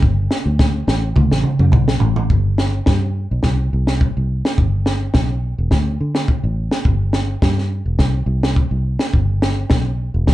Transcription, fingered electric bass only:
0.02 0.27 G1 medium
0.46 0.82 D2 medium
0.87 1.12 A1 medium
1.16 1.30 D2 loud
1.31 1.43 A1 medium
1.59 1.71 F#2 medium
1.73 1.98 B1 medium
2.01 2.27 A1 medium
2.30 2.80 G1 medium
2.87 3.25 G2 medium
3.31 3.42 B1 medium
3.44 3.69 C2 medium
3.73 4.11 C2 medium
4.17 4.42 C2 medium
4.58 5.08 G1 medium
5.14 5.53 B1 medium
5.58 5.70 E1 medium
5.72 5.97 D2 medium
6.01 6.25 D3 medium
6.44 6.69 A1 medium
6.85 7.35 G1 medium
7.42 7.81 G2 medium
7.86 7.98 E1 medium
7.99 8.24 C2 medium
8.26 8.66 C2 medium
8.71 8.96 C2 medium
9.14 9.64 G1 medium
9.71 10.09 B1 medium
10.14 10.26 E1 medium
10.28 10.34 D2 medium

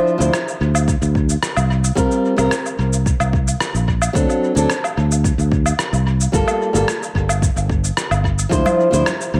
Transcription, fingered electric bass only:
0.20 0.29 D2 medium
0.61 0.94 D2 medium
1.02 1.35 D2 medium
1.57 1.90 C2 medium
1.97 2.06 C2 medium
2.38 2.47 C2 medium
2.79 3.12 C2 medium
3.20 3.53 C2 loud
3.74 4.08 A#1 medium
4.15 4.24 D2 medium
4.56 4.65 D2 medium
4.97 5.31 D2 medium
5.38 5.71 D2 medium
5.93 6.26 C2 medium
6.33 6.42 G1 loud
6.74 6.83 G1 medium
7.15 7.49 G1 medium
7.56 7.89 G1 medium
8.11 8.44 G1 medium
8.52 8.61 D2 medium
8.93 9.02 D2 medium
9.34 9.40 D2 medium

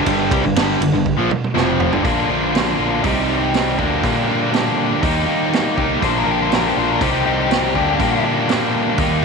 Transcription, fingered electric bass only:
0.06 0.30 G1 medium
0.31 0.43 C2 medium
0.44 0.55 G1 medium
0.56 0.79 G1 medium
0.81 0.92 G1 medium
0.93 1.16 G1 medium
1.18 1.30 A#1 medium
1.55 1.90 F1 medium
1.92 2.04 G1 medium
2.05 2.27 A#1 medium
2.29 2.74 A#1 medium
2.79 3.01 A#1 medium
3.04 3.79 C2 medium
3.79 4.01 D2 medium
4.03 4.92 A#2 medium
5.03 5.25 D#2 medium
5.77 5.99 C2 medium
6.02 6.24 A#1 medium
6.27 6.71 A#1 medium
6.77 6.98 A#1 medium
7.01 7.75 C2 medium
7.75 7.97 D2 medium
8.00 8.89 A#2 medium
8.98 9.21 D#2 medium

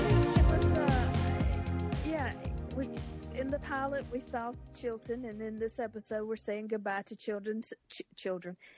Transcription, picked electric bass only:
0.10 0.20 A#1 medium
0.36 0.55 F1 medium
0.62 0.72 F1 medium
0.88 1.07 F1 medium
1.14 1.34 F1 medium
1.40 1.60 F1 medium
1.66 1.86 F2 medium
1.93 2.02 F1 medium
2.19 2.28 F1 medium
2.45 2.64 D#2 medium
2.71 2.80 D#2 medium
2.97 3.16 D#2 medium
3.23 3.42 D#2 medium
3.49 3.68 D#2 medium
3.75 3.94 A#1 medium
4.01 4.11 D#2 medium
4.27 4.37 D#2 medium
4.53 4.73 C2 medium
4.80 4.89 C2 medium
5.06 5.25 C2 medium
5.32 5.51 C2 medium
5.58 5.77 C2 medium
5.84 5.94 G1 medium
6.10 6.20 C2 medium
6.36 6.46 C2 medium

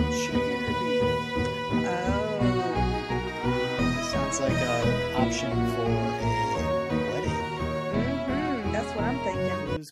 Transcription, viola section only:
0.33 0.41 B3 medium
0.68 0.76 B3 medium
1.02 1.10 B3 medium
1.36 1.44 B3 medium
1.71 1.79 B3 medium
2.06 2.14 B3 medium
2.41 2.57 F#4 medium
2.58 2.75 D#4 medium
2.75 2.93 F#4 medium
2.93 3.10 D#4 medium
3.10 3.26 F#4 medium
3.27 3.45 D#4 medium
3.44 3.62 F#4 medium
3.62 3.78 D#4 medium
3.79 3.95 D#4 medium
3.97 4.14 E4 medium
4.14 4.32 D#4 medium
4.32 4.49 E4 medium
4.49 4.65 D#4 medium
4.66 4.83 E4 medium
4.83 5.01 D#4 medium
5.01 5.18 E4 medium
5.18 5.34 A#3 medium
5.36 5.53 C#4 medium
5.52 5.70 A#3 medium
5.70 5.87 C#4 medium
5.87 6.03 A#3 medium
6.04 6.21 C#4 medium
6.21 6.38 A#3 medium
6.39 6.56 C#4 medium
6.56 6.72 D#4 medium
6.73 6.91 F#4 medium
6.90 7.08 D#4 medium
7.08 7.25 F#4 medium
7.26 7.42 D#4 medium
7.43 7.60 F#4 medium
7.60 7.77 D#4 medium
7.77 7.94 F#4 medium
7.94 8.11 E4 medium
8.12 8.29 C#4 medium
8.29 8.47 E4 medium
8.47 8.64 C#4 medium
8.64 8.80 E4 medium
8.81 8.99 C#4 medium
8.98 9.16 E4 medium
9.16 9.33 C#4 medium
9.33 9.49 F#4 medium
9.51 9.68 D#4 medium
9.68 9.77 F#4 medium

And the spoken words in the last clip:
chicken or beef. Oh. Um, this sounds like a option for a wedding. Mm-hmm. That's what I'm thinking. Who's